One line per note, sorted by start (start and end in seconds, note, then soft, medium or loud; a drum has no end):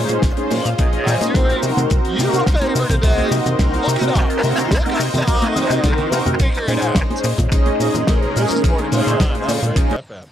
0.00 1.59 G#3 medium
0.00 0.21 C#4 medium
0.00 1.59 C#4 medium
0.00 0.21 D#4 medium
0.00 1.61 F4 medium
0.00 0.21 G#4 medium
0.00 0.21 C5 medium
0.00 9.96 C5 medium
0.09 0.19 A#2 medium
0.09 closed hi-hat medium
0.09 shaker medium
0.22 0.32 A#1 medium
0.22 kick loud
0.22 snare loud
0.22 closed hi-hat medium
0.22 muted conga medium
0.22 shaker soft
0.37 0.53 C#4 medium
0.37 0.53 D#4 medium
0.37 0.53 G#4 medium
0.37 0.53 C5 medium
0.37 closed hi-hat medium
0.37 high conga medium
0.50 0.61 A#2 medium
0.50 open hi-hat loud
0.50 muted conga medium
0.50 shaker medium
0.65 0.75 A#2 loud
0.65 closed hi-hat medium
0.65 shaker medium
0.78 0.98 A#1 medium
0.78 1.31 C#4 medium
0.78 1.32 D#4 medium
0.78 1.32 G#4 medium
0.78 1.32 D#5 loud
0.78 kick loud
0.78 closed hi-hat medium
0.78 shaker medium
0.93 closed hi-hat medium
0.93 muted conga soft
0.93 high conga medium
1.06 1.17 A#2 loud
1.06 snare soft
1.06 open hi-hat loud
1.06 low conga medium
1.06 shaker medium
1.21 1.31 A#2 medium
1.21 closed hi-hat medium
1.21 muted conga medium
1.21 shaker medium
1.34 1.54 A#1 medium
1.34 2.15 C4 medium
1.34 2.16 D#4 medium
1.34 2.16 F#4 medium
1.34 2.16 A#4 loud
1.34 kick loud
1.34 snare loud
1.34 closed hi-hat medium
1.34 high conga medium
1.34 shaker medium
1.50 closed hi-hat medium
1.63 1.73 C3 loud
1.63 6.36 A#3 medium
1.63 8.60 D#4 medium
1.63 open hi-hat loud
1.63 muted conga medium
1.63 shaker medium
1.77 1.86 C3 medium
1.77 closed hi-hat medium
1.77 high conga medium
1.77 low conga medium
1.77 shaker medium
1.90 2.01 C2 loud
1.90 kick loud
1.90 closed hi-hat medium
1.90 muted conga medium
1.90 shaker medium
2.05 closed hi-hat medium
2.18 2.29 C3 loud
2.18 2.45 C4 medium
2.18 2.45 D#4 medium
2.18 2.45 F#4 medium
2.18 2.45 A#4 medium
2.18 open hi-hat loud
2.18 high conga medium
2.18 shaker medium
2.33 2.43 C3 medium
2.33 closed hi-hat medium
2.33 muted conga medium
2.33 shaker medium
2.46 2.57 C2 medium
2.46 kick loud
2.46 snare loud
2.46 closed hi-hat medium
2.46 shaker soft
2.61 2.77 C4 medium
2.61 2.77 D#4 medium
2.61 2.77 F#4 medium
2.61 2.78 A#4 medium
2.61 closed hi-hat medium
2.61 muted conga medium
2.61 high conga medium
2.75 2.85 C3 medium
2.75 open hi-hat loud
2.75 shaker medium
2.90 2.99 C3 loud
2.90 kick medium
2.90 closed hi-hat medium
2.90 low conga medium
2.90 shaker medium
3.03 3.22 C2 medium
3.03 3.56 C4 medium
3.03 3.56 D#4 medium
3.03 3.56 F#4 medium
3.03 3.56 D#5 medium
3.03 kick loud
3.03 closed hi-hat loud
3.03 muted conga medium
3.03 shaker medium
3.18 closed hi-hat medium
3.18 high conga medium
3.31 3.41 C3 loud
3.31 open hi-hat loud
3.31 muted conga medium
3.31 shaker medium
3.46 3.55 C3 medium
3.46 closed hi-hat medium
3.46 low conga medium
3.46 shaker medium
3.59 3.78 C2 medium
3.59 4.40 C4 medium
3.59 4.40 D#4 medium
3.59 4.40 F#4 medium
3.59 4.41 A#4 loud
3.59 kick loud
3.59 snare loud
3.59 closed hi-hat medium
3.59 high conga medium
3.59 shaker medium
3.74 closed hi-hat soft
3.74 muted conga medium
3.88 3.97 C3 loud
3.88 open hi-hat loud
3.88 shaker loud
4.01 4.11 C3 medium
4.01 closed hi-hat medium
4.01 muted conga medium
4.01 high conga medium
4.01 shaker medium
4.15 4.25 C2 loud
4.15 kick loud
4.15 closed hi-hat medium
4.15 shaker soft
4.30 closed hi-hat medium
4.43 4.53 C3 loud
4.43 4.69 C4 medium
4.43 4.69 D#4 medium
4.43 4.70 F#4 medium
4.43 4.70 A#4 medium
4.43 open hi-hat loud
4.43 muted conga medium
4.43 high conga medium
4.43 shaker medium
4.58 4.67 C3 medium
4.58 closed hi-hat medium
4.58 shaker medium
4.71 4.81 C2 medium
4.71 kick loud
4.71 snare loud
4.71 closed hi-hat medium
4.71 muted conga medium
4.71 shaker medium
4.85 5.01 C4 medium
4.85 5.02 D#4 medium
4.85 5.02 F#4 medium
4.85 5.02 A#4 medium
4.85 closed hi-hat medium
4.85 high conga medium
5.00 5.09 C3 medium
5.00 open hi-hat loud
5.00 shaker loud
5.14 5.23 C3 loud
5.14 closed hi-hat medium
5.14 muted conga medium
5.14 low conga medium
5.14 shaker medium
5.27 5.37 C2 medium
5.27 5.80 C4 medium
5.27 5.80 D#4 medium
5.27 5.81 F#4 medium
5.27 5.81 D#5 medium
5.27 kick loud
5.27 closed hi-hat loud
5.27 shaker medium
5.42 closed hi-hat medium
5.42 muted conga medium
5.42 high conga medium
5.55 5.65 C3 loud
5.55 snare soft
5.55 open hi-hat loud
5.55 low conga medium
5.55 shaker medium
5.70 5.79 C3 medium
5.70 closed hi-hat medium
5.70 shaker medium
5.83 5.93 C2 medium
5.83 6.38 C4 medium
5.83 6.38 D#4 medium
5.83 6.38 F#4 medium
5.83 6.38 A#4 loud
5.83 kick loud
5.83 snare loud
5.83 closed hi-hat medium
5.83 high tom medium
5.83 muted conga medium
5.83 high conga medium
5.83 shaker soft
5.98 closed hi-hat medium
5.98 high tom medium
6.12 6.21 C3 loud
6.12 open hi-hat loud
6.12 muted conga medium
6.12 shaker medium
6.25 6.35 C3 medium
6.25 closed hi-hat medium
6.25 mid tom medium
6.25 high conga medium
6.25 low conga medium
6.25 shaker medium
6.39 6.49 A#1 loud
6.39 9.96 G#3 medium
6.39 9.96 C#4 medium
6.39 kick loud
6.39 closed hi-hat medium
6.39 ride medium
6.39 muted conga medium
6.39 shaker soft
6.55 closed hi-hat medium
6.67 6.77 A#2 loud
6.67 6.93 C#4 medium
6.67 6.93 D#4 medium
6.67 6.94 G#4 medium
6.67 6.94 C5 medium
6.67 open hi-hat loud
6.67 muted conga medium
6.67 high conga loud
6.67 shaker medium
6.82 6.91 A#2 medium
6.82 closed hi-hat medium
6.82 shaker medium
6.95 7.06 A#1 medium
6.95 kick loud
6.95 snare loud
6.95 closed hi-hat medium
6.95 ride medium
6.95 shaker medium
7.10 7.26 C#4 medium
7.10 7.26 D#4 medium
7.10 7.26 G#4 medium
7.10 7.26 C5 medium
7.10 closed hi-hat soft
7.10 muted conga medium
7.10 high conga medium
7.24 7.34 A#2 medium
7.24 open hi-hat loud
7.24 shaker medium
7.38 7.47 A#2 loud
7.38 kick medium
7.38 closed hi-hat medium
7.38 muted conga medium
7.38 low conga medium
7.38 shaker medium
7.51 7.71 A#1 medium
7.51 8.04 C#4 medium
7.51 8.05 D#4 medium
7.51 8.05 G#4 medium
7.51 8.05 D#5 medium
7.51 kick loud
7.51 closed hi-hat medium
7.51 ride medium
7.51 shaker medium
7.66 closed hi-hat medium
7.66 high conga loud
7.80 7.90 A#2 medium
7.80 open hi-hat loud
7.80 muted conga medium
7.80 shaker medium
7.94 8.04 A#2 medium
7.94 closed hi-hat medium
7.94 low conga medium
7.94 shaker medium
8.07 8.27 A#1 medium
8.07 8.88 C#4 medium
8.07 8.89 D#4 medium
8.07 8.89 G#4 medium
8.07 8.89 A#4 loud
8.07 kick loud
8.07 snare loud
8.07 closed hi-hat medium
8.07 ride medium
8.07 muted conga medium
8.07 high conga medium
8.07 shaker medium
8.23 closed hi-hat soft
8.36 8.46 A#2 loud
8.36 open hi-hat loud
8.36 shaker medium
8.50 8.60 A#2 medium
8.50 closed hi-hat medium
8.50 muted conga medium
8.50 high conga medium
8.50 shaker medium
8.64 8.74 A#1 loud
8.64 9.96 F4 medium
8.64 kick loud
8.64 closed hi-hat medium
8.64 ride medium
8.64 shaker medium
8.78 closed hi-hat medium
8.78 muted conga medium
8.92 9.02 A#2 loud
8.92 9.18 C#4 medium
8.92 9.18 D#4 medium
8.92 9.18 G#4 medium
8.92 9.18 C5 medium
8.92 open hi-hat loud
8.92 high conga medium
8.92 shaker medium
9.07 9.16 A#2 medium
9.07 closed hi-hat medium
9.07 shaker medium
9.20 9.30 A#1 medium
9.20 kick loud
9.20 snare loud
9.20 closed hi-hat medium
9.20 ride medium
9.20 muted conga medium
9.20 shaker medium
9.34 9.50 C#4 medium
9.34 9.50 D#4 medium
9.34 9.50 G#4 medium
9.34 9.51 C5 medium
9.34 closed hi-hat medium
9.34 high conga medium
9.48 9.58 A#2 medium
9.48 open hi-hat loud
9.48 muted conga medium
9.48 shaker medium
9.63 9.72 A#2 loud
9.63 closed hi-hat medium
9.63 shaker medium
9.75 9.95 A#1 medium
9.75 9.96 C#4 medium
9.75 9.96 D#4 medium
9.75 9.96 G#4 medium
9.75 9.96 D#5 medium
9.75 kick loud
9.75 closed hi-hat loud
9.75 ride medium
9.75 shaker soft
9.90 closed hi-hat medium
9.90 muted conga soft
9.90 high conga medium